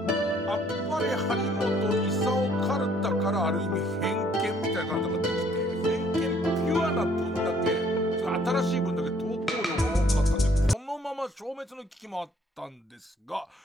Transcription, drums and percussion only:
9.48 cross-stick medium
9.64 cross-stick medium
9.78 kick loud
9.78 shaker soft
9.95 shaker soft
10.09 shaker medium
10.26 shaker soft
10.40 shaker soft
10.56 shaker soft
10.69 kick loud
10.69 shaker medium

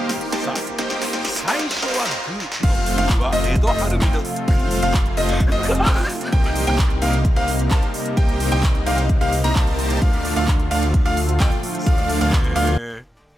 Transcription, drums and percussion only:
0.09 snare medium
0.09 open hi-hat loud
0.21 closed hi-hat medium
0.32 snare medium
0.32 closed hi-hat medium
0.44 closed hi-hat soft
0.55 snare medium
0.55 open hi-hat loud
0.67 closed hi-hat medium
0.78 snare medium
0.78 closed hi-hat medium
0.90 snare medium
1.02 snare medium
1.02 open hi-hat loud
1.13 snare medium
1.13 closed hi-hat soft
1.25 snare loud
1.25 closed hi-hat medium
1.36 snare medium
1.36 closed hi-hat soft
1.48 snare loud
1.48 open hi-hat medium
1.59 snare medium
1.59 closed hi-hat medium
1.71 snare loud
1.71 closed hi-hat medium
1.77 snare medium
1.82 snare medium
1.88 snare medium
1.94 snare loud
1.94 open hi-hat loud
2.00 snare medium
2.05 snare medium
2.11 snare medium
2.40 snare medium
2.52 snare medium
2.63 kick loud
2.63 closed hi-hat medium
2.63 crash loud
2.75 closed hi-hat soft
2.86 open hi-hat loud
2.98 closed hi-hat medium
3.09 kick loud
3.09 clap loud
3.09 closed hi-hat medium
3.21 closed hi-hat soft
3.32 open hi-hat medium
3.44 closed hi-hat medium
3.56 kick loud
3.56 closed hi-hat medium
3.67 closed hi-hat soft
3.79 open hi-hat loud
3.90 closed hi-hat medium
4.02 kick loud
4.02 clap loud
4.02 closed hi-hat medium
4.13 closed hi-hat soft
4.25 open hi-hat medium
4.36 closed hi-hat medium
4.48 kick loud
4.48 closed hi-hat medium
4.59 closed hi-hat soft
4.71 open hi-hat loud
4.83 closed hi-hat medium
4.94 kick loud
4.94 clap loud
4.94 closed hi-hat medium
5.06 closed hi-hat soft
5.17 open hi-hat loud
5.29 closed hi-hat medium
5.40 kick loud
5.40 closed hi-hat medium
5.52 closed hi-hat soft
5.63 open hi-hat loud
5.75 closed hi-hat medium
5.86 kick loud
5.86 clap loud
5.86 closed hi-hat medium
5.98 closed hi-hat soft
6.09 open hi-hat medium
6.21 closed hi-hat medium
6.32 kick loud
6.32 closed hi-hat medium
6.44 closed hi-hat soft
6.56 open hi-hat loud
6.67 closed hi-hat medium
6.79 kick loud
6.79 clap loud
6.79 closed hi-hat medium
6.90 closed hi-hat soft
7.02 open hi-hat medium
7.13 closed hi-hat medium
7.25 kick loud
7.25 closed hi-hat medium
7.36 closed hi-hat soft
7.48 open hi-hat loud
7.59 closed hi-hat soft
7.71 kick loud
7.71 clap loud
7.71 closed hi-hat medium
7.83 closed hi-hat soft
7.94 open hi-hat loud
8.06 closed hi-hat soft
8.17 kick loud
8.17 closed hi-hat medium
8.29 closed hi-hat soft
8.40 open hi-hat loud
8.52 closed hi-hat soft
8.63 kick loud
8.63 clap loud
8.63 closed hi-hat medium
8.75 closed hi-hat soft
8.86 open hi-hat medium
8.98 closed hi-hat soft
9.09 kick loud
9.09 closed hi-hat soft
9.21 closed hi-hat soft
9.33 open hi-hat loud
9.44 closed hi-hat medium
9.56 kick loud
9.56 clap loud
9.56 closed hi-hat medium
9.67 closed hi-hat soft
9.79 open hi-hat loud
9.90 closed hi-hat medium
10.02 kick loud
10.02 closed hi-hat soft
10.13 closed hi-hat soft
10.25 open hi-hat loud
10.36 closed hi-hat soft
10.48 kick loud
10.48 clap loud
10.48 closed hi-hat medium
10.59 closed hi-hat soft
10.71 open hi-hat medium
10.83 closed hi-hat soft
10.94 kick loud
10.94 closed hi-hat medium
11.06 closed hi-hat soft
11.17 open hi-hat loud
11.29 closed hi-hat soft
11.40 kick loud
11.40 clap loud
11.40 closed hi-hat medium
11.52 closed hi-hat soft
11.63 open hi-hat medium
11.75 closed hi-hat medium
11.86 kick loud
11.86 closed hi-hat medium
11.98 closed hi-hat soft
12.09 open hi-hat loud
12.21 closed hi-hat medium
12.32 kick loud
12.32 clap loud
12.32 closed hi-hat medium
12.44 closed hi-hat soft
12.56 open hi-hat medium
12.67 closed hi-hat medium

